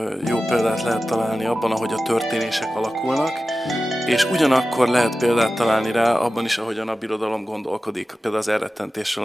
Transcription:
0.23 3.64 E3 medium
0.23 3.65 G3 medium
0.27 3.67 B3 medium
0.27 3.67 E4 medium
0.27 3.67 B4 medium
0.27 5.37 E5 medium
0.27 0.67 E5 loud
0.27 0.43 G5 loud
0.27 3.66 G5 medium
0.27 closed hi-hat medium
0.33 3.67 F#3 medium
0.49 0.65 F#5 medium
0.49 closed hi-hat medium
0.59 closed hi-hat medium
0.70 1.10 B4 medium
0.70 0.86 E5 medium
0.91 1.07 F#5 medium
0.91 closed hi-hat soft
1.02 closed hi-hat medium
1.13 1.43 G5 medium
1.13 closed hi-hat medium
1.45 1.53 A5 medium
1.56 1.96 B5 medium
1.77 closed hi-hat medium
1.98 2.15 G5 loud
1.98 closed hi-hat medium
2.20 2.40 D5 medium
2.20 2.36 F#5 medium
2.41 closed hi-hat medium
2.62 2.93 A5 medium
2.62 closed hi-hat medium
2.84 closed hi-hat medium
2.95 3.11 G5 medium
3.06 3.26 E5 medium
3.17 3.25 A5 medium
3.17 closed hi-hat medium
3.27 3.43 G5 medium
3.27 closed hi-hat medium
3.48 3.65 E5 medium
3.48 closed hi-hat medium
3.65 4.93 D3 medium
3.65 4.95 F#3 medium
3.70 5.40 B3 medium
3.70 4.97 B3 medium
3.70 5.40 B4 medium
3.70 5.40 D5 medium
3.70 4.10 F#5 loud
3.70 3.86 F#5 loud
3.70 closed hi-hat medium
3.75 4.98 F#4 medium
3.91 4.08 E5 medium
3.91 closed hi-hat medium
4.02 closed hi-hat medium
4.13 4.53 B4 medium
4.13 4.29 D5 medium
4.34 4.51 E5 medium
4.34 closed hi-hat soft
4.45 closed hi-hat medium
4.55 4.86 F#5 medium
4.55 closed hi-hat medium
4.88 4.96 A5 medium
4.95 5.36 D3 medium
4.95 5.41 F#3 soft
4.95 5.41 B3 soft
4.95 5.39 B5 medium
5.00 5.42 A4 medium
5.20 closed hi-hat medium
5.37 7.07 D3 medium
5.37 7.09 G3 medium
5.41 7.11 G3 medium
5.41 7.11 A3 medium
5.41 7.11 G4 medium
5.41 7.11 A4 medium
5.41 7.11 D5 medium
5.41 5.58 G5 loud
5.41 closed hi-hat medium
5.47 7.12 G4 medium
5.63 5.83 C5 medium
5.63 5.79 F#5 medium
5.84 closed hi-hat medium
6.05 6.36 A5 medium
6.05 closed hi-hat medium
6.38 6.54 G5 medium
6.48 7.09 D5 medium
6.59 6.67 A5 medium
6.70 6.86 G5 medium
6.91 7.08 E5 medium

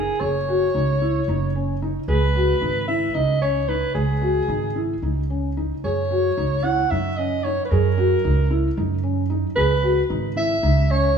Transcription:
0.00 0.11 D#4 medium
0.00 0.22 G#4 medium
0.21 0.66 F#1 medium
0.21 0.38 G#4 medium
0.21 1.81 C#5 medium
0.48 0.65 F#4 medium
0.74 1.19 C#2 medium
0.74 0.92 D#4 medium
1.02 1.18 E4 medium
1.28 1.95 F#1 medium
1.28 1.45 D#4 medium
1.55 1.72 C#4 medium
1.82 1.99 D#4 medium
2.08 2.53 C#2 medium
2.08 2.25 G#4 medium
2.08 2.84 B4 medium
2.36 2.52 F#4 medium
2.61 3.06 G#1 medium
2.61 2.78 D#4 medium
2.88 3.05 E4 medium
2.88 3.16 E5 medium
3.14 3.82 C#2 medium
3.14 3.31 D#4 medium
3.14 3.41 D#5 medium
3.42 3.58 C#4 medium
3.42 3.70 C#5 medium
3.68 3.85 D#4 medium
3.68 3.94 B4 medium
3.95 4.40 C#2 medium
3.95 4.98 G#4 medium
3.95 4.12 G#4 medium
4.22 4.38 F#4 medium
4.48 4.93 G#1 medium
4.48 4.66 D#4 medium
4.76 4.92 E4 medium
5.02 5.70 C#2 medium
5.02 5.20 D#4 medium
5.30 5.47 C#4 medium
5.57 5.74 D#4 medium
5.84 6.29 F#2 medium
5.84 6.01 G#4 medium
5.84 6.65 C#5 medium
6.11 6.27 F#4 medium
6.38 6.82 C#2 medium
6.38 6.54 D#4 medium
6.63 6.81 E4 medium
6.63 6.92 F#5 medium
6.91 7.58 F#2 medium
6.91 7.08 D#4 medium
6.91 7.19 E5 medium
7.17 7.35 C#4 medium
7.17 7.46 D#5 medium
7.44 7.61 D#4 medium
7.44 7.64 C#5 medium
7.65 7.72 B4 soft
7.70 8.15 F#2 medium
7.70 7.88 G#4 medium
7.70 8.77 A#4 medium
7.98 8.14 F#4 medium
8.24 8.68 C#2 medium
8.24 8.41 D#4 medium
8.51 8.67 E4 medium
8.77 9.43 F#2 medium
8.77 8.94 D#4 medium
9.03 9.20 C#4 medium
9.30 9.46 D#4 medium
9.56 10.01 C#2 medium
9.56 9.73 G#4 medium
9.56 10.05 B4 medium
9.83 9.99 F#4 medium
10.10 10.54 G#1 medium
10.10 10.26 D#4 medium
10.36 10.53 E4 medium
10.36 10.92 E5 medium
10.63 11.18 C#2 medium
10.63 10.80 D#4 medium
10.90 11.07 C#4 medium
10.90 11.17 C#5 medium

